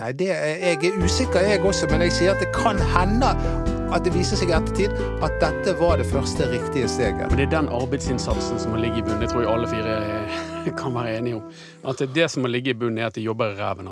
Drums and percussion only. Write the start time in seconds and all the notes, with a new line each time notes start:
1.01 kick, closed hi-hat
1.23 cross-stick, closed hi-hat
1.45 closed hi-hat
1.67 kick, closed hi-hat
1.88 kick, cross-stick, closed hi-hat
2.11 closed hi-hat
2.33 closed hi-hat
2.56 kick, closed hi-hat
2.77 kick, cross-stick, closed hi-hat
3.00 closed hi-hat
3.22 closed hi-hat
3.44 kick, closed hi-hat
3.66 kick, cross-stick, closed hi-hat
3.88 closed hi-hat
4.11 cross-stick, closed hi-hat
4.32 kick, closed hi-hat
4.55 kick, closed hi-hat
4.77 cross-stick, closed hi-hat
4.99 closed hi-hat
5.21 kick, closed hi-hat
5.43 kick, cross-stick, closed hi-hat
5.66 closed hi-hat
5.89 closed hi-hat
6.12 kick, closed hi-hat
6.35 kick, cross-stick, closed hi-hat
6.58 closed hi-hat
6.82 closed hi-hat
7.06 kick, closed hi-hat
7.29 kick, cross-stick, closed hi-hat
7.54 closed hi-hat
7.79 cross-stick, closed hi-hat
8.04 kick, closed hi-hat
8.30 kick, crash
9.08 snare
9.21 kick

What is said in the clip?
Nei, det, er- jeg er usikker, jeg også, men jeg sier at det kan hende at det viser seg i ettertid at dette var det første riktige steget. Men det er den arbeidsinnsatsen som må ligge i bunnen. Det tror jeg alle fire kan være enige om. At det, er det som må ligge i bunnen, er at de jobber i ræven